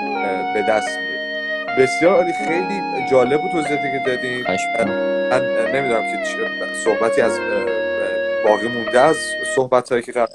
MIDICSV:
0, 0, Header, 1, 3, 480
1, 0, Start_track
1, 0, Key_signature, -5, "major"
1, 0, Tempo, 800000
1, 22, Time_signature, 6, 3, 24, 8
1, 5746, End_track
2, 0, Start_track
2, 0, Title_t, "Lead electric guitar"
2, 0, Program_c, 0, 29
2, 41, Note_on_c, 0, 78, 107
2, 520, Note_off_c, 0, 78, 0
2, 522, Note_on_c, 0, 75, 101
2, 968, Note_off_c, 0, 75, 0
2, 1008, Note_on_c, 0, 77, 92
2, 1238, Note_off_c, 0, 77, 0
2, 1240, Note_on_c, 0, 78, 79
2, 1478, Note_off_c, 0, 78, 0
2, 1484, Note_on_c, 0, 80, 110
2, 1808, Note_off_c, 0, 80, 0
2, 1808, Note_on_c, 0, 78, 110
2, 1929, Note_off_c, 0, 78, 0
2, 1955, Note_on_c, 0, 78, 92
2, 2172, Note_off_c, 0, 78, 0
2, 2198, Note_on_c, 0, 77, 93
2, 2434, Note_off_c, 0, 77, 0
2, 2437, Note_on_c, 0, 75, 73
2, 2676, Note_off_c, 0, 75, 0
2, 2678, Note_on_c, 0, 77, 80
2, 2894, Note_off_c, 0, 77, 0
2, 2920, Note_on_c, 0, 73, 95
2, 3397, Note_on_c, 0, 77, 94
2, 3405, Note_off_c, 0, 73, 0
2, 3751, Note_off_c, 0, 77, 0
2, 3751, Note_on_c, 0, 75, 94
2, 3879, Note_off_c, 0, 75, 0
2, 3879, Note_on_c, 0, 75, 79
2, 4117, Note_off_c, 0, 75, 0
2, 4122, Note_on_c, 0, 73, 93
2, 4428, Note_off_c, 0, 73, 0
2, 4428, Note_on_c, 0, 72, 93
2, 4568, Note_off_c, 0, 72, 0
2, 4603, Note_on_c, 0, 73, 76
2, 5080, Note_off_c, 0, 73, 0
2, 5083, Note_on_c, 0, 75, 89
2, 5319, Note_off_c, 0, 75, 0
2, 5326, Note_on_c, 0, 75, 86
2, 5746, Note_off_c, 0, 75, 0
2, 5746, End_track
3, 0, Start_track
3, 0, Title_t, "Tine electric piano"
3, 0, Program_c, 1, 4
3, 0, Control_c, 1, 64, 127
3, 1, Note_on_c, 1, 56, 61
3, 12, Note_on_c, 1, 61, 53
3, 30, Control_c, 1, 64, 0
3, 38, Note_on_c, 1, 66, 58
3, 49, Note_on_c, 1, 68, 56
3, 74, Note_off_c, 1, 68, 0
3, 92, Note_on_c, 1, 70, 68
3, 133, Control_c, 1, 64, 127
3, 1427, Note_off_c, 1, 56, 0
3, 1433, Note_off_c, 1, 61, 0
3, 1435, Note_on_c, 1, 56, 64
3, 1446, Note_off_c, 1, 66, 0
3, 1447, Note_on_c, 1, 61, 55
3, 1461, Note_on_c, 1, 63, 58
3, 1470, Control_c, 1, 64, 0
3, 1473, Note_off_c, 1, 70, 0
3, 1473, Note_on_c, 1, 53, 62
3, 1485, Note_on_c, 1, 70, 70
3, 1584, Control_c, 1, 64, 127
3, 2864, Note_off_c, 1, 56, 0
3, 2870, Note_off_c, 1, 61, 0
3, 2877, Note_off_c, 1, 63, 0
3, 2882, Note_on_c, 1, 55, 67
3, 2883, Note_off_c, 1, 53, 0
3, 2890, Note_off_c, 1, 70, 0
3, 2897, Note_on_c, 1, 61, 60
3, 2908, Note_on_c, 1, 63, 59
3, 2910, Control_c, 1, 64, 0
3, 2920, Note_on_c, 1, 65, 59
3, 2935, Note_on_c, 1, 70, 70
3, 3026, Control_c, 1, 64, 127
3, 4308, Note_off_c, 1, 55, 0
3, 4315, Note_off_c, 1, 61, 0
3, 4318, Note_on_c, 1, 41, 67
3, 4321, Note_off_c, 1, 63, 0
3, 4325, Note_on_c, 1, 56, 58
3, 4327, Note_off_c, 1, 65, 0
3, 4334, Note_off_c, 1, 70, 0
3, 4336, Note_on_c, 1, 59, 63
3, 4348, Note_on_c, 1, 63, 53
3, 4351, Control_c, 1, 64, 0
3, 4359, Note_on_c, 1, 65, 59
3, 4369, Note_on_c, 1, 70, 74
3, 4462, Control_c, 1, 64, 127
3, 5746, Note_off_c, 1, 41, 0
3, 5746, Note_off_c, 1, 56, 0
3, 5746, Note_off_c, 1, 59, 0
3, 5746, Note_off_c, 1, 63, 0
3, 5746, Note_off_c, 1, 65, 0
3, 5746, Note_off_c, 1, 70, 0
3, 5746, End_track
0, 0, End_of_file